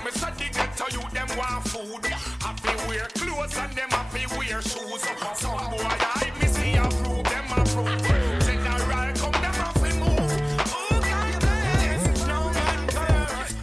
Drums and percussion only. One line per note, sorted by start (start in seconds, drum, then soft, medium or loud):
0.18 closed hi-hat medium
0.38 closed hi-hat medium
0.59 clap loud
0.59 closed hi-hat medium
1.01 closed hi-hat medium
1.32 closed hi-hat medium
1.43 closed hi-hat medium
1.74 closed hi-hat medium
2.05 closed hi-hat medium
2.26 closed hi-hat medium
2.57 closed hi-hat medium
2.68 clap loud
2.78 closed hi-hat medium
2.89 closed hi-hat medium
2.89 open hi-hat medium
2.94 closed hi-hat medium
2.99 closed hi-hat medium
3.04 closed hi-hat soft
3.09 closed hi-hat medium
3.51 closed hi-hat medium
3.72 closed hi-hat medium
3.92 clap loud
3.92 closed hi-hat medium
4.34 closed hi-hat medium
4.66 closed hi-hat medium
4.76 closed hi-hat medium
5.07 closed hi-hat medium
5.38 closed hi-hat medium
5.59 closed hi-hat medium
5.91 clap medium
5.91 closed hi-hat medium
6.01 clap loud
6.11 closed hi-hat medium
6.22 cross-stick medium
6.22 closed hi-hat medium
6.43 kick loud
6.43 closed hi-hat medium
6.74 kick loud
6.84 closed hi-hat medium
7.05 closed hi-hat medium
7.26 clap loud
7.26 closed hi-hat medium
7.57 kick medium
7.68 closed hi-hat medium
7.99 closed hi-hat medium
8.09 kick loud
8.09 closed hi-hat medium
8.41 kick loud
8.41 closed hi-hat medium
8.72 closed hi-hat medium
8.92 closed hi-hat medium
9.24 closed hi-hat medium
9.34 clap loud
9.45 closed hi-hat medium
9.55 closed hi-hat medium
9.55 open hi-hat medium
9.60 closed hi-hat medium
9.66 closed hi-hat medium
9.71 closed hi-hat soft
9.76 kick loud
9.76 closed hi-hat medium
10.07 kick loud
10.17 closed hi-hat medium
10.38 closed hi-hat medium
10.59 clap loud
10.59 closed hi-hat medium
10.91 kick medium
11.01 closed hi-hat medium
11.32 closed hi-hat medium
11.43 kick loud
11.43 closed hi-hat medium
11.74 kick loud
11.74 closed hi-hat medium
12.05 kick loud
12.05 closed hi-hat medium
12.26 closed hi-hat medium
12.57 clap medium
12.57 closed hi-hat medium
12.68 clap loud
12.78 closed hi-hat medium
12.89 cross-stick medium
12.89 closed hi-hat medium
13.09 kick loud
13.09 closed hi-hat medium